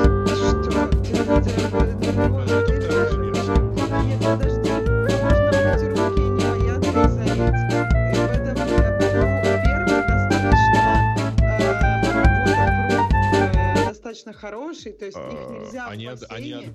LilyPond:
<<
  \new Staff \with { instrumentName = "Clarinet" } { \time 4/4 \tempo 4 = 138 g'2. r4 | r4. bes'8 a'8 bes'8 g'4~ | g'8 r4. a'8 a'8 bes'8 cis''8 | d''8 cis''8 a'8 g'2~ g'8 |
r4 g''8 f''8 e''8 d''8 cis''8 d''8~ | d''4 e''4 f''4. g''8 | a''8 a''4 r8 \tuplet 3/2 { e''4 f''8 g''4 f''8 } | \tuplet 3/2 { g''4 a''8 g''4 bes''8 a''4 g''8 a''4 bes''8 } | }
  \new Staff \with { instrumentName = "Accordion" } { \time 4/4 r8 <bes d'>16 <g bes d'>16 r8 <g bes d'>16 r8. <bes d'>16 <g bes d'>16 r8 <bes d'>16 <g bes d'>16 | r8 <bes d'>16 <g bes d'>16 r8 <g bes d'>16 r8. <g bes f'>16 r8. <bes f'>16 <g bes d'>16 | r8 <cis' e'>16 <a cis' e'>16 r8 <a cis' e'>16 r8. <a cis' e'>16 r8. <cis' g'>16 <a cis' e'>16 | r8 <d' g'>16 <bes d' g'>16 r8 <bes d' e'>16 r8. <bes d' g'>16 r8. <d' f'>16 <bes d' a'>16 |
r8 <d' f'>16 <bes d' f'>16 r8 <bes d' f'>16 r8. <bes d' f'>16 r8. <d' f'>16 <bes d' f'>16 | r8 <d' g'>16 <bes d' g'>16 r8 <bes d' g'>16 r8. <bes d' g'>16 r8. <d' e'>16 <bes d' g'>16 | r8 <cis' e'>16 <a cis' e'>16 r8 <a cis' e'>16 r8. <a cis' g'>16 r8. <cis' e'>16 <a cis' e'>16 | r8 <d' g'>16 <bes d' g'>16 r8 <bes d' g'>16 r8. <bes d' g'>16 r8. <d' bes'>16 <bes d' g'>16 | }
  \new Staff \with { instrumentName = "Double bass" } { \clef bass \time 4/4 g,,4 d,8 r8 g,,4 g,,8 r8 | g,,8. g,,16 g,4 g,,4 g,,4 | a,,8. a,,16 a,4 a,,4 a,,4 | g,,8. g,,16 g,4 g,,4 f,4 |
bes,,8. bes,,16 bes,4 bes,,4 bes,,4 | g,,8. g,,16 g,4 g,,4 g,,4 | a,,8. a,,16 a,4 a,,4 a,,4 | g,,8. g,,16 g,4 g,,4 g,,4 | }
  \new DrumStaff \with { instrumentName = "Drums" } \drummode { \time 4/4 bd8 sn8 bd8 sn8 bd16 sn16 sn8 bd16 sn16 sn8 | bd8 sn8 bd8 sn8 bd16 sn16 sn8 bd8 sn8 | bd8 sn8 <bd sn>16 sn16 sn8 bd8 sn8 bd8 sn8 | bd8 sn8 bd8 sn8 bd8 sn8 bd8 sn8 |
bd8 sn8 bd8 sn8 bd8 sn8 bd8 sn16 sn16 | bd8 sn8 bd8 sn8 bd8 sn8 bd8 sn8 | bd8 sn8 <bd sn>8 sn8 bd8 sn8 bd8 sn8 | bd8 sn8 bd8 sn8 bd16 sn16 sn8 bd8 sn8 | }
>>